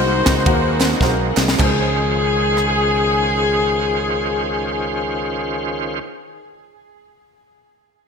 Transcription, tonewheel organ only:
0.00 1.55 D#3 medium
0.00 1.55 G#3 medium
0.00 1.56 A#3 medium
0.00 1.56 C4 medium
0.00 1.56 F#4 medium
1.60 5.99 D#3 medium
1.60 6.00 C#4 medium
1.60 5.99 F4 medium
1.60 5.99 C5 medium

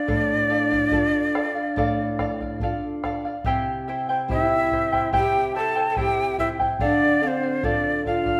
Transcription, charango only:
0.08 0.48 A4 medium
0.08 0.49 D5 medium
0.08 0.49 F5 medium
0.49 0.71 A4 medium
0.49 0.71 D5 medium
0.49 0.70 F5 medium
0.71 0.91 D5 soft
0.71 0.92 F5 medium
0.92 1.34 A4 medium
0.92 1.34 D5 medium
0.92 1.35 F5 medium
1.35 1.56 A4 medium
1.35 1.56 D5 medium
1.35 1.54 F5 medium
1.55 1.77 D5 soft
1.55 1.76 F5 medium
1.77 2.18 A4 medium
1.77 2.19 D5 medium
1.77 2.19 F5 medium
2.19 2.40 A4 medium
2.19 2.40 D5 medium
2.19 2.39 F5 medium
2.41 2.62 D5 soft
2.41 2.61 F5 soft
2.62 3.02 A4 medium
2.62 3.03 D5 medium
2.62 3.04 F5 medium
3.04 3.24 A4 medium
3.04 3.25 D5 medium
3.04 3.24 F5 medium
3.25 3.45 D5 soft
3.25 3.45 F5 medium
3.46 3.88 E4 medium
3.46 3.87 G4 medium
3.46 3.88 C5 medium
3.46 3.87 E5 medium
3.46 3.88 G5 medium
3.88 4.09 E4 medium
3.88 4.09 C5 medium
3.88 4.08 E5 medium
3.88 4.08 G5 medium
4.09 4.30 E4 soft
4.09 4.30 C5 soft
4.09 4.29 G5 medium
4.31 4.71 E4 medium
4.31 4.72 C5 medium
4.31 4.71 E5 medium
4.31 4.72 G5 medium
4.72 4.92 E4 medium
4.72 4.92 C5 medium
4.72 4.92 E5 medium
4.72 4.91 G5 medium
4.92 5.12 E4 soft
4.92 5.12 C5 soft
4.92 5.12 G5 medium
5.13 5.54 E4 medium
5.13 5.54 G4 medium
5.13 5.55 C5 medium
5.13 5.53 E5 medium
5.13 5.55 G5 medium
5.55 5.76 E4 medium
5.55 5.75 C5 medium
5.55 5.75 E5 medium
5.55 5.74 G5 medium
5.76 5.96 E4 soft
5.76 5.97 C5 soft
5.76 5.96 G5 soft
5.97 6.38 E4 medium
5.97 6.39 C5 medium
5.97 6.37 E5 medium
5.97 6.39 G5 medium
6.39 6.59 E4 medium
6.39 6.59 C5 medium
6.39 6.59 E5 medium
6.39 6.58 G5 medium
6.60 6.80 E4 soft
6.60 6.80 C5 soft
6.60 6.80 G5 medium
6.80 7.20 A4 medium
6.80 7.21 D5 medium
6.80 7.21 F5 medium
7.21 7.42 A4 medium
7.21 7.43 D5 medium
7.21 7.42 F5 medium
7.43 7.63 D5 soft
7.43 7.64 F5 medium
7.63 8.05 A4 medium
7.63 8.06 D5 medium
7.63 8.06 F5 medium
8.06 8.26 A4 medium
8.06 8.26 D5 medium
8.06 8.24 F5 medium
8.26 8.40 D5 soft
8.26 8.40 F5 medium

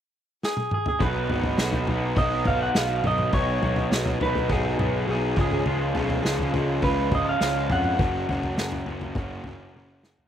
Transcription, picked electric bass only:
1.00 1.26 B1 medium
1.31 1.56 G#1 medium
1.58 1.84 B1 medium
1.88 2.14 B1 medium
2.17 2.68 B1 medium
2.76 3.01 B1 medium
3.04 3.30 B1 medium
3.33 3.59 B1 medium
3.62 3.88 B1 medium
3.91 4.17 B1 medium
4.21 4.47 B1 medium
4.50 4.75 B1 medium
4.79 5.05 B1 medium
5.08 5.34 B1 medium
5.37 5.63 C#2 medium
5.66 5.92 C#2 medium
5.95 6.21 B1 medium
6.24 6.50 C#2 medium
6.54 6.79 C#2 medium
6.82 7.34 C#2 medium
7.41 7.67 C#2 medium
7.71 7.96 F2 medium
7.99 8.25 F#1 medium
8.29 8.55 F#1 medium
8.57 8.83 F#1 medium
8.87 9.13 F#1 medium
9.16 9.42 F#1 medium
9.46 9.72 F#1 medium
9.74 10.26 F#1 medium

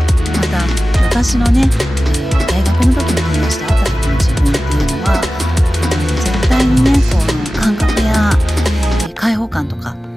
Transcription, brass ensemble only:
0.94 1.07 B3 medium
0.94 1.07 G#4 medium
0.94 1.07 D#5 loud
2.31 2.45 C#4 medium
2.31 2.45 A4 medium
2.31 2.45 E5 loud
3.69 3.82 C#4 medium
3.69 3.82 A4 medium
3.69 3.82 E5 loud
5.06 5.19 C#4 medium
5.06 5.19 A4 medium
5.06 5.19 E5 loud
6.51 6.60 C#4 loud
6.51 6.60 A4 medium
6.51 6.60 E5 loud
7.80 7.93 B3 medium
7.80 7.93 G#4 medium
7.80 7.93 D#5 loud

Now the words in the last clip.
また昔のね、えー、大学の時の友達と会った時の自分っていうのはあの絶対にねこの感覚や、えー、開放感とか